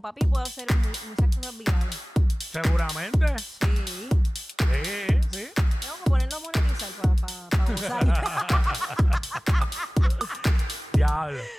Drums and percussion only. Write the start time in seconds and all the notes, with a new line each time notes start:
0.21 kick, closed hi-hat
0.35 closed hi-hat
0.45 open hi-hat
0.59 closed hi-hat
0.70 kick, clap, closed hi-hat
0.84 closed hi-hat
0.94 open hi-hat
1.19 kick, closed hi-hat
1.32 closed hi-hat
1.43 open hi-hat
1.67 kick, clap, closed hi-hat
1.81 closed hi-hat
1.92 open hi-hat
2.16 kick, closed hi-hat
2.30 closed hi-hat
2.40 open hi-hat
2.54 closed hi-hat
2.65 kick, clap, closed hi-hat
2.79 closed hi-hat
2.89 open hi-hat
3.14 kick, closed hi-hat
3.27 closed hi-hat
3.38 open hi-hat
3.62 kick, clap, closed hi-hat
3.76 closed hi-hat
3.87 open hi-hat
4.11 kick, closed hi-hat
4.25 closed hi-hat
4.36 open hi-hat
4.49 closed hi-hat
4.60 kick, clap, closed hi-hat
4.74 closed hi-hat
4.84 open hi-hat
5.09 kick, closed hi-hat
5.23 closed hi-hat
5.33 open hi-hat
5.58 kick, clap, closed hi-hat
5.71 closed hi-hat
5.82 open hi-hat
6.06 kick, closed hi-hat
6.20 closed hi-hat
6.31 open hi-hat
6.45 closed hi-hat
6.55 kick, clap, closed hi-hat
6.69 closed hi-hat
6.79 open hi-hat
7.04 kick, closed hi-hat
7.18 closed hi-hat
7.28 open hi-hat
7.53 kick, clap, closed hi-hat
7.66 closed hi-hat
7.77 open hi-hat
8.01 kick, closed hi-hat
8.15 closed hi-hat
8.26 open hi-hat, high woodblock
8.40 closed hi-hat
8.50 kick, clap, closed hi-hat
8.64 closed hi-hat
8.75 open hi-hat
8.99 kick, closed hi-hat
9.13 closed hi-hat
9.23 open hi-hat
9.48 kick, clap, closed hi-hat
9.62 closed hi-hat, high woodblock
9.72 open hi-hat
9.97 kick, closed hi-hat
10.10 closed hi-hat
10.21 open hi-hat, high woodblock
10.35 closed hi-hat
10.45 kick, clap, closed hi-hat
10.59 closed hi-hat
10.70 open hi-hat
10.94 kick, closed hi-hat
11.08 closed hi-hat